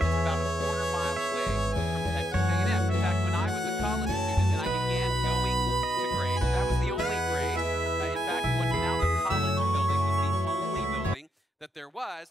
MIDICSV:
0, 0, Header, 1, 6, 480
1, 0, Start_track
1, 0, Tempo, 581395
1, 7, Time_signature, 4, 2, 24, 8
1, 9202, End_track
2, 0, Start_track
2, 0, Title_t, "Harmonica"
2, 0, Program_c, 0, 22
2, 0, Note_on_c, 0, 73, 103
2, 1433, Note_on_c, 0, 80, 98
2, 1445, Note_off_c, 0, 73, 0
2, 1922, Note_on_c, 0, 78, 97
2, 1934, Note_off_c, 0, 80, 0
2, 2394, Note_on_c, 0, 76, 97
2, 2406, Note_off_c, 0, 78, 0
2, 2858, Note_off_c, 0, 76, 0
2, 2863, Note_on_c, 0, 78, 101
2, 3323, Note_off_c, 0, 78, 0
2, 3351, Note_on_c, 0, 81, 102
2, 3807, Note_off_c, 0, 81, 0
2, 3821, Note_on_c, 0, 83, 115
2, 5269, Note_on_c, 0, 80, 96
2, 5281, Note_off_c, 0, 83, 0
2, 5624, Note_off_c, 0, 80, 0
2, 5764, Note_on_c, 0, 78, 102
2, 6247, Note_on_c, 0, 76, 92
2, 6259, Note_off_c, 0, 78, 0
2, 6727, Note_off_c, 0, 76, 0
2, 6733, Note_on_c, 0, 80, 93
2, 7199, Note_on_c, 0, 83, 97
2, 7211, Note_off_c, 0, 80, 0
2, 7439, Note_on_c, 0, 87, 97
2, 7451, Note_off_c, 0, 83, 0
2, 7672, Note_off_c, 0, 87, 0
2, 7677, Note_on_c, 0, 88, 111
2, 7914, Note_on_c, 0, 85, 119
2, 7927, Note_off_c, 0, 88, 0
2, 8636, Note_off_c, 0, 85, 0
2, 8641, Note_on_c, 0, 85, 95
2, 9202, Note_off_c, 0, 85, 0
2, 9202, End_track
3, 0, Start_track
3, 0, Title_t, "Mandolin"
3, 0, Program_c, 1, 25
3, 5770, Note_on_c, 1, 56, 87
3, 6005, Note_on_c, 1, 71, 63
3, 6250, Note_on_c, 1, 76, 62
3, 6476, Note_off_c, 1, 71, 0
3, 6485, Note_on_c, 1, 71, 62
3, 6729, Note_on_c, 1, 64, 69
3, 6956, Note_off_c, 1, 76, 0
3, 6966, Note_on_c, 1, 76, 69
3, 7199, Note_off_c, 1, 71, 0
3, 7209, Note_on_c, 1, 71, 62
3, 7435, Note_off_c, 1, 76, 0
3, 7445, Note_on_c, 1, 76, 71
3, 7683, Note_off_c, 1, 56, 0
3, 7686, Note_on_c, 1, 57, 87
3, 7734, Note_off_c, 1, 76, 0
3, 7735, Note_off_c, 1, 64, 0
3, 7736, Note_off_c, 1, 71, 0
3, 7922, Note_on_c, 1, 71, 64
3, 8044, Note_off_c, 1, 71, 0
3, 8044, Note_on_c, 1, 73, 49
3, 8159, Note_on_c, 1, 76, 68
3, 8392, Note_off_c, 1, 73, 0
3, 8402, Note_on_c, 1, 73, 64
3, 8640, Note_on_c, 1, 64, 73
3, 8869, Note_off_c, 1, 76, 0
3, 8878, Note_on_c, 1, 76, 73
3, 9107, Note_off_c, 1, 73, 0
3, 9117, Note_on_c, 1, 73, 70
3, 9202, Note_off_c, 1, 57, 0
3, 9202, Note_off_c, 1, 64, 0
3, 9202, Note_off_c, 1, 73, 0
3, 9202, Note_off_c, 1, 76, 0
3, 9202, End_track
4, 0, Start_track
4, 0, Title_t, "Pedal steel guitar"
4, 0, Program_c, 2, 26
4, 6, Note_on_c, 2, 76, 99
4, 935, Note_off_c, 2, 76, 0
4, 961, Note_on_c, 2, 76, 100
4, 1893, Note_off_c, 2, 76, 0
4, 1933, Note_on_c, 2, 73, 94
4, 3848, Note_on_c, 2, 71, 92
4, 3909, Note_off_c, 2, 73, 0
4, 4815, Note_on_c, 2, 75, 90
4, 4837, Note_off_c, 2, 71, 0
4, 5259, Note_off_c, 2, 75, 0
4, 5294, Note_on_c, 2, 71, 84
4, 5766, Note_off_c, 2, 71, 0
4, 5776, Note_on_c, 2, 71, 86
4, 7215, Note_on_c, 2, 68, 65
4, 7254, Note_off_c, 2, 71, 0
4, 7657, Note_off_c, 2, 68, 0
4, 9202, End_track
5, 0, Start_track
5, 0, Title_t, "Twelve-string acoustic guitar"
5, 0, Program_c, 3, 25
5, 14, Note_on_c, 3, 52, 80
5, 17, Note_on_c, 3, 59, 81
5, 19, Note_on_c, 3, 61, 82
5, 26, Note_on_c, 3, 68, 88
5, 235, Note_off_c, 3, 52, 0
5, 245, Note_on_c, 3, 52, 62
5, 246, Note_off_c, 3, 59, 0
5, 250, Note_off_c, 3, 61, 0
5, 256, Note_on_c, 3, 59, 67
5, 257, Note_off_c, 3, 68, 0
5, 259, Note_on_c, 3, 61, 67
5, 268, Note_on_c, 3, 68, 65
5, 354, Note_off_c, 3, 68, 0
5, 363, Note_off_c, 3, 61, 0
5, 364, Note_on_c, 3, 68, 59
5, 367, Note_off_c, 3, 52, 0
5, 372, Note_off_c, 3, 59, 0
5, 373, Note_on_c, 3, 61, 49
5, 383, Note_on_c, 3, 59, 45
5, 486, Note_off_c, 3, 68, 0
5, 487, Note_off_c, 3, 59, 0
5, 490, Note_off_c, 3, 61, 0
5, 490, Note_on_c, 3, 52, 76
5, 496, Note_on_c, 3, 59, 86
5, 499, Note_on_c, 3, 61, 85
5, 501, Note_on_c, 3, 68, 87
5, 839, Note_off_c, 3, 68, 0
5, 848, Note_off_c, 3, 61, 0
5, 849, Note_off_c, 3, 52, 0
5, 849, Note_on_c, 3, 68, 59
5, 853, Note_off_c, 3, 59, 0
5, 858, Note_on_c, 3, 61, 56
5, 869, Note_on_c, 3, 59, 50
5, 1078, Note_off_c, 3, 68, 0
5, 1087, Note_off_c, 3, 61, 0
5, 1088, Note_on_c, 3, 68, 61
5, 1096, Note_off_c, 3, 59, 0
5, 1097, Note_on_c, 3, 61, 57
5, 1106, Note_on_c, 3, 59, 56
5, 1206, Note_off_c, 3, 59, 0
5, 1208, Note_off_c, 3, 68, 0
5, 1208, Note_on_c, 3, 52, 62
5, 1213, Note_off_c, 3, 61, 0
5, 1215, Note_on_c, 3, 59, 67
5, 1223, Note_on_c, 3, 61, 68
5, 1225, Note_on_c, 3, 68, 70
5, 1438, Note_off_c, 3, 52, 0
5, 1444, Note_off_c, 3, 59, 0
5, 1448, Note_on_c, 3, 52, 75
5, 1451, Note_off_c, 3, 61, 0
5, 1453, Note_on_c, 3, 59, 87
5, 1457, Note_off_c, 3, 68, 0
5, 1461, Note_on_c, 3, 61, 88
5, 1466, Note_on_c, 3, 68, 89
5, 1684, Note_off_c, 3, 52, 0
5, 1691, Note_off_c, 3, 59, 0
5, 1694, Note_on_c, 3, 52, 67
5, 1695, Note_off_c, 3, 61, 0
5, 1698, Note_off_c, 3, 68, 0
5, 1701, Note_on_c, 3, 59, 64
5, 1709, Note_on_c, 3, 61, 70
5, 1712, Note_on_c, 3, 68, 65
5, 1803, Note_off_c, 3, 68, 0
5, 1811, Note_off_c, 3, 61, 0
5, 1812, Note_off_c, 3, 52, 0
5, 1813, Note_on_c, 3, 68, 55
5, 1815, Note_off_c, 3, 59, 0
5, 1821, Note_on_c, 3, 61, 50
5, 1830, Note_on_c, 3, 59, 47
5, 1924, Note_on_c, 3, 42, 74
5, 1927, Note_off_c, 3, 61, 0
5, 1927, Note_on_c, 3, 49, 77
5, 1928, Note_on_c, 3, 52, 79
5, 1931, Note_off_c, 3, 68, 0
5, 1932, Note_off_c, 3, 59, 0
5, 1935, Note_on_c, 3, 57, 82
5, 1937, Note_on_c, 3, 61, 88
5, 1939, Note_on_c, 3, 66, 78
5, 2159, Note_off_c, 3, 52, 0
5, 2167, Note_off_c, 3, 42, 0
5, 2168, Note_off_c, 3, 49, 0
5, 2169, Note_off_c, 3, 57, 0
5, 2169, Note_on_c, 3, 52, 62
5, 2173, Note_off_c, 3, 61, 0
5, 2174, Note_off_c, 3, 66, 0
5, 2179, Note_on_c, 3, 57, 74
5, 2182, Note_on_c, 3, 61, 70
5, 2189, Note_on_c, 3, 66, 74
5, 2284, Note_off_c, 3, 66, 0
5, 2289, Note_off_c, 3, 52, 0
5, 2292, Note_off_c, 3, 61, 0
5, 2294, Note_off_c, 3, 57, 0
5, 2294, Note_on_c, 3, 66, 54
5, 2302, Note_on_c, 3, 61, 52
5, 2305, Note_on_c, 3, 57, 50
5, 2311, Note_on_c, 3, 52, 48
5, 2412, Note_off_c, 3, 66, 0
5, 2413, Note_off_c, 3, 52, 0
5, 2415, Note_off_c, 3, 61, 0
5, 2417, Note_off_c, 3, 57, 0
5, 2420, Note_on_c, 3, 42, 80
5, 2421, Note_on_c, 3, 49, 78
5, 2423, Note_on_c, 3, 52, 81
5, 2426, Note_on_c, 3, 61, 89
5, 2427, Note_on_c, 3, 57, 90
5, 2430, Note_on_c, 3, 66, 85
5, 2762, Note_off_c, 3, 66, 0
5, 2768, Note_off_c, 3, 61, 0
5, 2772, Note_on_c, 3, 66, 52
5, 2775, Note_off_c, 3, 42, 0
5, 2775, Note_off_c, 3, 49, 0
5, 2776, Note_off_c, 3, 52, 0
5, 2776, Note_off_c, 3, 57, 0
5, 2778, Note_on_c, 3, 61, 48
5, 2786, Note_on_c, 3, 57, 47
5, 2788, Note_on_c, 3, 52, 40
5, 2997, Note_off_c, 3, 66, 0
5, 3005, Note_off_c, 3, 61, 0
5, 3007, Note_on_c, 3, 66, 54
5, 3013, Note_off_c, 3, 57, 0
5, 3014, Note_on_c, 3, 61, 55
5, 3016, Note_off_c, 3, 52, 0
5, 3023, Note_on_c, 3, 57, 51
5, 3026, Note_on_c, 3, 52, 48
5, 3122, Note_off_c, 3, 52, 0
5, 3127, Note_off_c, 3, 57, 0
5, 3128, Note_off_c, 3, 66, 0
5, 3129, Note_off_c, 3, 61, 0
5, 3132, Note_on_c, 3, 52, 64
5, 3137, Note_on_c, 3, 57, 68
5, 3139, Note_on_c, 3, 61, 61
5, 3146, Note_on_c, 3, 66, 70
5, 3365, Note_off_c, 3, 52, 0
5, 3367, Note_off_c, 3, 57, 0
5, 3367, Note_on_c, 3, 42, 82
5, 3369, Note_off_c, 3, 61, 0
5, 3372, Note_off_c, 3, 66, 0
5, 3373, Note_on_c, 3, 49, 87
5, 3375, Note_on_c, 3, 52, 88
5, 3377, Note_on_c, 3, 57, 91
5, 3379, Note_on_c, 3, 61, 89
5, 3382, Note_on_c, 3, 66, 88
5, 3594, Note_off_c, 3, 52, 0
5, 3600, Note_off_c, 3, 57, 0
5, 3604, Note_on_c, 3, 52, 65
5, 3608, Note_off_c, 3, 42, 0
5, 3608, Note_off_c, 3, 61, 0
5, 3610, Note_off_c, 3, 66, 0
5, 3610, Note_on_c, 3, 57, 60
5, 3611, Note_off_c, 3, 49, 0
5, 3618, Note_on_c, 3, 61, 65
5, 3620, Note_on_c, 3, 66, 67
5, 3716, Note_off_c, 3, 66, 0
5, 3723, Note_off_c, 3, 61, 0
5, 3726, Note_on_c, 3, 66, 53
5, 3727, Note_off_c, 3, 52, 0
5, 3728, Note_off_c, 3, 57, 0
5, 3733, Note_on_c, 3, 61, 50
5, 3738, Note_on_c, 3, 57, 51
5, 3743, Note_on_c, 3, 52, 40
5, 3839, Note_on_c, 3, 47, 84
5, 3842, Note_off_c, 3, 52, 0
5, 3842, Note_off_c, 3, 66, 0
5, 3843, Note_off_c, 3, 57, 0
5, 3845, Note_on_c, 3, 54, 80
5, 3846, Note_on_c, 3, 59, 81
5, 3847, Note_off_c, 3, 61, 0
5, 3851, Note_on_c, 3, 63, 88
5, 3852, Note_on_c, 3, 66, 81
5, 4070, Note_off_c, 3, 54, 0
5, 4076, Note_off_c, 3, 59, 0
5, 4080, Note_off_c, 3, 63, 0
5, 4080, Note_on_c, 3, 54, 67
5, 4084, Note_off_c, 3, 47, 0
5, 4085, Note_off_c, 3, 66, 0
5, 4086, Note_on_c, 3, 59, 63
5, 4090, Note_on_c, 3, 63, 67
5, 4095, Note_on_c, 3, 66, 64
5, 4189, Note_off_c, 3, 66, 0
5, 4199, Note_on_c, 3, 66, 50
5, 4201, Note_off_c, 3, 63, 0
5, 4205, Note_off_c, 3, 54, 0
5, 4208, Note_off_c, 3, 59, 0
5, 4211, Note_on_c, 3, 63, 46
5, 4217, Note_on_c, 3, 59, 48
5, 4314, Note_off_c, 3, 59, 0
5, 4316, Note_off_c, 3, 63, 0
5, 4316, Note_off_c, 3, 66, 0
5, 4317, Note_on_c, 3, 47, 83
5, 4319, Note_on_c, 3, 54, 75
5, 4324, Note_on_c, 3, 59, 81
5, 4326, Note_on_c, 3, 63, 82
5, 4326, Note_on_c, 3, 66, 88
5, 4666, Note_off_c, 3, 66, 0
5, 4676, Note_on_c, 3, 66, 53
5, 4680, Note_off_c, 3, 63, 0
5, 4683, Note_off_c, 3, 47, 0
5, 4684, Note_off_c, 3, 54, 0
5, 4686, Note_off_c, 3, 59, 0
5, 4690, Note_on_c, 3, 63, 56
5, 4697, Note_on_c, 3, 59, 54
5, 4915, Note_off_c, 3, 66, 0
5, 4925, Note_on_c, 3, 66, 57
5, 4926, Note_off_c, 3, 63, 0
5, 4933, Note_off_c, 3, 59, 0
5, 4936, Note_on_c, 3, 63, 60
5, 4944, Note_on_c, 3, 59, 47
5, 5040, Note_off_c, 3, 59, 0
5, 5040, Note_on_c, 3, 54, 63
5, 5045, Note_off_c, 3, 63, 0
5, 5047, Note_off_c, 3, 66, 0
5, 5050, Note_on_c, 3, 59, 68
5, 5055, Note_on_c, 3, 63, 70
5, 5060, Note_on_c, 3, 66, 68
5, 5281, Note_off_c, 3, 54, 0
5, 5283, Note_off_c, 3, 59, 0
5, 5286, Note_off_c, 3, 63, 0
5, 5288, Note_off_c, 3, 66, 0
5, 5290, Note_on_c, 3, 47, 77
5, 5291, Note_on_c, 3, 54, 85
5, 5293, Note_on_c, 3, 59, 84
5, 5296, Note_on_c, 3, 63, 80
5, 5298, Note_on_c, 3, 66, 96
5, 5519, Note_off_c, 3, 54, 0
5, 5525, Note_off_c, 3, 59, 0
5, 5529, Note_off_c, 3, 47, 0
5, 5529, Note_on_c, 3, 54, 61
5, 5532, Note_off_c, 3, 63, 0
5, 5533, Note_off_c, 3, 66, 0
5, 5535, Note_on_c, 3, 59, 58
5, 5543, Note_on_c, 3, 63, 66
5, 5549, Note_on_c, 3, 66, 71
5, 5634, Note_off_c, 3, 66, 0
5, 5643, Note_on_c, 3, 66, 52
5, 5647, Note_off_c, 3, 63, 0
5, 5649, Note_off_c, 3, 54, 0
5, 5652, Note_off_c, 3, 59, 0
5, 5657, Note_on_c, 3, 63, 48
5, 5663, Note_on_c, 3, 59, 43
5, 5760, Note_off_c, 3, 59, 0
5, 5765, Note_on_c, 3, 52, 78
5, 5766, Note_off_c, 3, 66, 0
5, 5769, Note_on_c, 3, 59, 80
5, 5771, Note_off_c, 3, 63, 0
5, 5775, Note_on_c, 3, 64, 85
5, 5778, Note_on_c, 3, 68, 79
5, 5995, Note_off_c, 3, 52, 0
5, 6005, Note_off_c, 3, 59, 0
5, 6005, Note_on_c, 3, 52, 69
5, 6011, Note_off_c, 3, 64, 0
5, 6013, Note_off_c, 3, 68, 0
5, 6015, Note_on_c, 3, 59, 62
5, 6021, Note_on_c, 3, 64, 66
5, 6025, Note_on_c, 3, 68, 66
5, 6106, Note_off_c, 3, 68, 0
5, 6116, Note_on_c, 3, 68, 52
5, 6117, Note_off_c, 3, 64, 0
5, 6124, Note_off_c, 3, 59, 0
5, 6127, Note_off_c, 3, 52, 0
5, 6127, Note_on_c, 3, 64, 50
5, 6134, Note_on_c, 3, 59, 50
5, 6227, Note_off_c, 3, 59, 0
5, 6234, Note_on_c, 3, 52, 76
5, 6235, Note_off_c, 3, 64, 0
5, 6237, Note_on_c, 3, 59, 87
5, 6238, Note_off_c, 3, 68, 0
5, 6245, Note_on_c, 3, 64, 79
5, 6248, Note_on_c, 3, 68, 87
5, 6590, Note_off_c, 3, 68, 0
5, 6599, Note_off_c, 3, 64, 0
5, 6600, Note_on_c, 3, 68, 54
5, 6601, Note_off_c, 3, 52, 0
5, 6602, Note_off_c, 3, 59, 0
5, 6609, Note_on_c, 3, 64, 43
5, 6619, Note_on_c, 3, 59, 40
5, 6827, Note_off_c, 3, 68, 0
5, 6836, Note_on_c, 3, 68, 56
5, 6838, Note_off_c, 3, 64, 0
5, 6847, Note_off_c, 3, 59, 0
5, 6848, Note_on_c, 3, 64, 53
5, 6857, Note_on_c, 3, 59, 43
5, 6959, Note_off_c, 3, 59, 0
5, 6959, Note_on_c, 3, 52, 55
5, 6962, Note_off_c, 3, 68, 0
5, 6963, Note_off_c, 3, 64, 0
5, 6968, Note_on_c, 3, 59, 52
5, 6973, Note_on_c, 3, 64, 66
5, 6977, Note_on_c, 3, 68, 58
5, 7193, Note_off_c, 3, 52, 0
5, 7198, Note_off_c, 3, 59, 0
5, 7201, Note_off_c, 3, 64, 0
5, 7202, Note_on_c, 3, 52, 82
5, 7208, Note_on_c, 3, 59, 86
5, 7209, Note_off_c, 3, 68, 0
5, 7211, Note_on_c, 3, 64, 83
5, 7219, Note_on_c, 3, 68, 78
5, 7431, Note_off_c, 3, 52, 0
5, 7437, Note_off_c, 3, 59, 0
5, 7441, Note_on_c, 3, 52, 60
5, 7444, Note_off_c, 3, 64, 0
5, 7447, Note_on_c, 3, 59, 62
5, 7453, Note_off_c, 3, 68, 0
5, 7454, Note_on_c, 3, 64, 65
5, 7462, Note_on_c, 3, 68, 70
5, 7552, Note_off_c, 3, 68, 0
5, 7561, Note_off_c, 3, 64, 0
5, 7562, Note_on_c, 3, 68, 49
5, 7564, Note_off_c, 3, 52, 0
5, 7567, Note_off_c, 3, 59, 0
5, 7570, Note_on_c, 3, 64, 51
5, 7579, Note_on_c, 3, 59, 41
5, 7672, Note_on_c, 3, 42, 72
5, 7673, Note_on_c, 3, 49, 84
5, 7676, Note_off_c, 3, 59, 0
5, 7679, Note_on_c, 3, 57, 83
5, 7680, Note_off_c, 3, 68, 0
5, 7681, Note_off_c, 3, 64, 0
5, 7681, Note_on_c, 3, 52, 76
5, 7683, Note_on_c, 3, 66, 89
5, 7684, Note_on_c, 3, 61, 95
5, 7911, Note_off_c, 3, 52, 0
5, 7919, Note_off_c, 3, 42, 0
5, 7919, Note_off_c, 3, 49, 0
5, 7920, Note_off_c, 3, 57, 0
5, 7920, Note_on_c, 3, 52, 63
5, 7925, Note_off_c, 3, 61, 0
5, 7925, Note_off_c, 3, 66, 0
5, 7930, Note_on_c, 3, 57, 68
5, 7936, Note_on_c, 3, 61, 71
5, 7943, Note_on_c, 3, 66, 75
5, 8036, Note_off_c, 3, 66, 0
5, 8043, Note_off_c, 3, 52, 0
5, 8044, Note_off_c, 3, 61, 0
5, 8046, Note_on_c, 3, 66, 58
5, 8048, Note_off_c, 3, 57, 0
5, 8054, Note_on_c, 3, 61, 52
5, 8061, Note_on_c, 3, 57, 51
5, 8068, Note_on_c, 3, 52, 44
5, 8158, Note_off_c, 3, 52, 0
5, 8158, Note_off_c, 3, 57, 0
5, 8162, Note_on_c, 3, 42, 72
5, 8163, Note_off_c, 3, 61, 0
5, 8163, Note_off_c, 3, 66, 0
5, 8164, Note_on_c, 3, 49, 78
5, 8168, Note_on_c, 3, 52, 89
5, 8168, Note_on_c, 3, 57, 91
5, 8173, Note_on_c, 3, 61, 86
5, 8173, Note_on_c, 3, 66, 83
5, 8512, Note_off_c, 3, 66, 0
5, 8520, Note_off_c, 3, 61, 0
5, 8522, Note_on_c, 3, 66, 56
5, 8523, Note_off_c, 3, 42, 0
5, 8525, Note_off_c, 3, 49, 0
5, 8527, Note_off_c, 3, 52, 0
5, 8527, Note_off_c, 3, 57, 0
5, 8529, Note_on_c, 3, 61, 56
5, 8536, Note_on_c, 3, 57, 49
5, 8539, Note_on_c, 3, 52, 45
5, 8750, Note_off_c, 3, 66, 0
5, 8760, Note_off_c, 3, 61, 0
5, 8760, Note_on_c, 3, 66, 54
5, 8766, Note_off_c, 3, 57, 0
5, 8770, Note_off_c, 3, 52, 0
5, 8770, Note_on_c, 3, 61, 55
5, 8776, Note_on_c, 3, 57, 51
5, 8780, Note_on_c, 3, 52, 47
5, 8871, Note_off_c, 3, 52, 0
5, 8880, Note_off_c, 3, 57, 0
5, 8881, Note_on_c, 3, 52, 59
5, 8883, Note_off_c, 3, 66, 0
5, 8884, Note_off_c, 3, 61, 0
5, 8890, Note_on_c, 3, 57, 57
5, 8894, Note_on_c, 3, 61, 57
5, 8898, Note_on_c, 3, 66, 71
5, 9114, Note_off_c, 3, 52, 0
5, 9115, Note_off_c, 3, 61, 0
5, 9116, Note_on_c, 3, 42, 86
5, 9118, Note_off_c, 3, 57, 0
5, 9121, Note_off_c, 3, 66, 0
5, 9122, Note_on_c, 3, 49, 78
5, 9124, Note_on_c, 3, 52, 86
5, 9125, Note_on_c, 3, 61, 83
5, 9128, Note_on_c, 3, 57, 85
5, 9131, Note_on_c, 3, 66, 97
5, 9202, Note_off_c, 3, 42, 0
5, 9202, Note_off_c, 3, 49, 0
5, 9202, Note_off_c, 3, 52, 0
5, 9202, Note_off_c, 3, 57, 0
5, 9202, Note_off_c, 3, 61, 0
5, 9202, Note_off_c, 3, 66, 0
5, 9202, End_track
6, 0, Start_track
6, 0, Title_t, "Upright bass"
6, 0, Program_c, 4, 32
6, 11, Note_on_c, 4, 40, 97
6, 937, Note_off_c, 4, 40, 0
6, 1208, Note_on_c, 4, 32, 92
6, 1437, Note_off_c, 4, 32, 0
6, 1453, Note_on_c, 4, 40, 88
6, 1679, Note_off_c, 4, 40, 0
6, 1693, Note_on_c, 4, 40, 109
6, 1805, Note_off_c, 4, 40, 0
6, 1935, Note_on_c, 4, 42, 103
6, 2859, Note_off_c, 4, 42, 0
6, 3130, Note_on_c, 4, 37, 94
6, 3358, Note_off_c, 4, 37, 0
6, 3370, Note_on_c, 4, 42, 86
6, 3598, Note_off_c, 4, 42, 0
6, 3607, Note_on_c, 4, 42, 100
6, 3722, Note_off_c, 4, 42, 0
6, 3846, Note_on_c, 4, 35, 98
6, 4774, Note_off_c, 4, 35, 0
6, 5047, Note_on_c, 4, 42, 91
6, 5276, Note_off_c, 4, 42, 0
6, 5290, Note_on_c, 4, 35, 81
6, 5517, Note_off_c, 4, 35, 0
6, 5527, Note_on_c, 4, 35, 94
6, 5642, Note_off_c, 4, 35, 0
6, 5763, Note_on_c, 4, 40, 98
6, 6692, Note_off_c, 4, 40, 0
6, 6968, Note_on_c, 4, 35, 93
6, 7196, Note_off_c, 4, 35, 0
6, 7210, Note_on_c, 4, 40, 91
6, 7436, Note_off_c, 4, 40, 0
6, 7448, Note_on_c, 4, 40, 102
6, 7561, Note_off_c, 4, 40, 0
6, 7686, Note_on_c, 4, 42, 95
6, 8612, Note_off_c, 4, 42, 0
6, 8882, Note_on_c, 4, 37, 91
6, 9111, Note_off_c, 4, 37, 0
6, 9124, Note_on_c, 4, 42, 92
6, 9202, Note_off_c, 4, 42, 0
6, 9202, End_track
0, 0, End_of_file